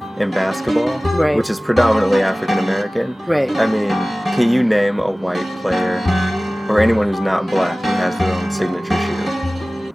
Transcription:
Already playing: G2 D3 G3 G4
0.23 G3
0.32 B3, tabla te
0.50 C4, tabla te
0.67 D4, tabla ke
0.84 G2 C4, tabla te
1.04 G4, tabla tin, tabla ge
1.41 D3 G4
1.76 C4, tabla na, tabla ge
2.06 G3
2.12 A3
2.48 G3, tabla na
2.67 G3
2.84 tabla na
3.19 G4, tabla tin
3.27 G2
3.48 D4
3.55 C4, tabla na
3.89 D3 A3, tabla na
4.25 G3, tabla na
4.50 G3
4.63 tabla te
4.82 tabla te
4.99 tabla ke
5.11 G3
5.17 tabla te
5.35 C4, tabla te
5.53 tabla te
5.71 G2 A3, tabla ke
5.88 tabla te
6.06 D3 F3 G4, tabla na, tabla ge
6.38 G3
6.67 G3
6.78 G4, tabla tin, tabla ge
7.12 G4, tabla na
7.28 G3
7.48 B3, tabla te
7.56 A3
7.61 B3
7.67 tabla te
7.83 A3, tabla ke
7.88 G2
8.02 tabla te
8.19 G3, tabla tin, tabla ge
8.48 D3
8.55 G4
8.67 F3
8.90 G3, tabla na, tabla ge
9.08 G3
9.26 C4, tabla te
9.43 tabla ge
9.61 G4, tabla te
9.68 G3

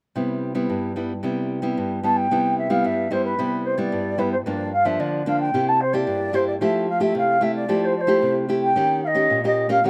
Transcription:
0.15 C3 G3 B3 E4
0.55 G3 B3 E4
0.70 G2
0.96 G3 B3 E4
1.23 C3 G3 B3 E4
1.62 G3 B3 E4
1.77 G2
2.03 G3 B3 E4 A5
2.16 G5
2.31 C3 G3 B3 E4
2.58 E5
2.70 G3 B3 E4 F5
2.84 G2 E5
3.11 G3 B3 E4 C5
3.24 B4
3.39 C3 G3 B3 E4
3.65 C5
3.77 G3 B3 E4 D5
3.92 G2
4.18 G3 B3 E4 B4
4.32 C5
4.46 G2 F3 A#3 D4 D5
4.72 F5
4.85 F3 A#3 D4 E5
5.00 D3 D5
5.26 F3 A#3 D4 F5
5.40 G5
5.54 C3 A#3 E4 G4
5.68 A5
5.81 C5
5.93 A#3 E4 G4 D5
6.07 G2
6.33 A#3 E4 G4 C5
6.47 D5
6.61 F3 A3 E4 G4 E5
6.89 F5
7.00 A3 E4 G4 E5
7.15 C3 F5
7.41 A3 E4 G4 E5
7.55 D5
7.69 F3 A3 E4 G4
7.84 C5
7.96 D5
8.01 C5
8.07 A3 E4 G4
8.22 C3
8.49 A3 E4 G4
8.63 G5
8.76 D#3 A#3 C#4 G4
9.04 D#5 F5
9.15 A#3 C#4 G4
9.30 A#2
9.44 A#3 C#4 G4 D#5
9.69 A#3 C#4 G4 F5
9.84 D#3 A#3 C#4 G4 G5

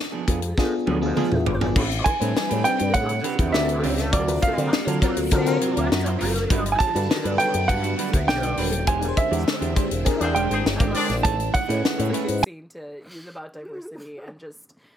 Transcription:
0.12 F3 B3 D4 G#4
0.27 F2 F3 B3 D4 G#4, kick, closed hi-hat
0.42 closed hi-hat
0.57 B3 D4 F4 G#4, muted clean electric guitar stroke, kick, snare
0.72 muted clean electric guitar stroke
0.86 D2 F3 B3 D4 G#4, high tom
1.01 F3 B3 D4 F4 G#4
1.16 F3 B3 D4 F4 G#4 F5, mid tom
1.31 E2, muted clean electric guitar stroke, mid tom
1.46 G1 D6, muted clean electric guitar stroke, floor tom
1.60 G#1 F3 B3 D4 F4 G#4, floor tom
1.75 A1 C3 G3 C4 D4 G4 B4, kick, crash
1.91 muted clean electric guitar stroke, closed hi-hat
2.04 G#5, muted clean electric guitar stroke, kick, closed hi-hat
2.19 A2 G3 C4 D4 G4 B4 C5, closed hi-hat
2.35 muted clean electric guitar stroke, muted picked electric bass stroke, snare
2.49 A2 C4 D4 G4 B4, closed hi-hat
2.64 C4 D4 G4 B4 G5, closed hi-hat
2.79 G2, muted clean electric guitar stroke, closed hi-hat
2.94 A2 F#5, muted clean electric guitar stroke, kick, closed hi-hat
3.09 muted clean electric guitar stroke, closed hi-hat
3.23 C4 D4 G4 B4, closed hi-hat
3.38 E2 C4 D4 G4 B4, kick, closed hi-hat
3.52 D2 C4 D4 G4 D5 E5, snare
3.68 muted clean electric guitar stroke, closed hi-hat
3.83 C#2 C4 D4 G4 B4, open hi-hat
3.98 muted clean electric guitar stroke, snare, closed hi-hat
4.12 D2 F#3 A#3 C4 F4 A#4 D5, kick, closed hi-hat
4.27 C4 F4 F#4 A#4, muted clean electric guitar stroke, closed hi-hat
4.42 F5, muted clean electric guitar stroke, kick, closed hi-hat
4.57 D3 F#3 C4 F4 C5, closed hi-hat
4.72 muted clean electric guitar stroke, muted picked electric bass stroke, snare
4.87 D3 F#3 C4 F4 A#4, closed hi-hat
5.01 F#3 C4 F4 F#4 A#4, kick, closed hi-hat
5.17 D2, closed hi-hat
5.31 D3 C4 F4 F#4 A#4, muted clean electric guitar stroke, kick, closed hi-hat
5.46 C4 F4 F#4 A#4, muted clean electric guitar stroke, closed hi-hat
5.61 F#3 C4 F4 A#4, closed hi-hat
5.76 D2 F#3 C4 F4 A#4, closed hi-hat
5.92 F#2, snare
6.06 F#3 C4 F4 C5, closed hi-hat
6.21 F#1 F#3 C4 F4 A#4, open hi-hat
6.35 muted clean electric guitar stroke, snare, closed hi-hat
6.49 G1 D3 F#3 G3 B3 D4 F#4 B4, kick, closed hi-hat
6.65 muted clean electric guitar stroke, closed hi-hat
6.72 G#5
6.79 A5, muted clean electric guitar stroke, kick, closed hi-hat
6.94 G2 G3 D4 F#4 A4 B4 D5, closed hi-hat
7.10 muted clean electric guitar stroke, muted picked electric bass stroke, snare
7.24 G2 G3 D4 F#4 B4, closed hi-hat
7.38 G3 D4 F#4 A4 B4 G5, closed hi-hat
7.54 F#2, muted clean electric guitar stroke, closed hi-hat
7.68 G2 F#5, muted clean electric guitar stroke, kick, closed hi-hat
7.83 G3 D4 F#4 B4, closed hi-hat
7.98 G3 D4 F#4 B4, closed hi-hat
8.13 D2, muted clean electric guitar stroke, kick, closed hi-hat
8.27 B1 F#3 D4 A4 D5 G5, muted clean electric guitar stroke, snare
8.43 G3 D4 F#4 D5, closed hi-hat
8.57 D#1 G3 D4 F#4 B4, open hi-hat
8.72 muted clean electric guitar stroke, closed hi-hat
8.86 E1 G#3 C4 D4 E4 G4 C5 G#5, kick, closed hi-hat
9.01 D4 G4 G#4 A#4, muted clean electric guitar stroke, closed hi-hat
9.08 C5
9.16 E5, muted clean electric guitar stroke, kick, closed hi-hat
9.31 E2 G#3 D4 G4 D5, closed hi-hat
9.46 muted clean electric guitar stroke, muted picked electric bass stroke, snare
9.60 E2 G#3 D4 G4 C5, closed hi-hat
9.75 G#3 D4 G4 G#4 C5, kick, closed hi-hat
9.90 E1, muted clean electric guitar stroke, closed hi-hat
10.05 D4 G4 G#4 A#4, muted clean electric guitar stroke, kick, closed hi-hat
10.20 E2 C4 D4 G4 G#4 C5 D5, muted clean electric guitar stroke, closed hi-hat
10.35 E1 G#3 D4 G4 C5 G5, closed hi-hat
10.50 G#1 G#3 C4 D4 G4 G#4 C5, closed hi-hat
10.65 G1, muted clean electric guitar stroke, snare
10.79 G#1 G#3 D4 G4 D5, kick, closed hi-hat
10.94 G#3 D4 G4 G#4 C5 D5, open hi-hat
11.09 A#1, muted clean electric guitar stroke, snare, closed hi-hat
11.23 C#3 G#3 A3 E4 G#4 C#5 A5, kick, closed hi-hat
11.38 muted clean electric guitar stroke, closed hi-hat
11.53 F#5, muted clean electric guitar stroke, kick, closed hi-hat
11.68 A2 A3 C#4 E4 G#4 B4 D#5, closed hi-hat
11.83 muted clean electric guitar stroke, muted picked electric bass stroke, snare
11.98 A2 A3 E4 G#4 C#5, closed hi-hat
12.12 A3 C#4 E4 G#4 B4 C#5, closed hi-hat
12.27 G#2, muted clean electric guitar stroke, closed hi-hat

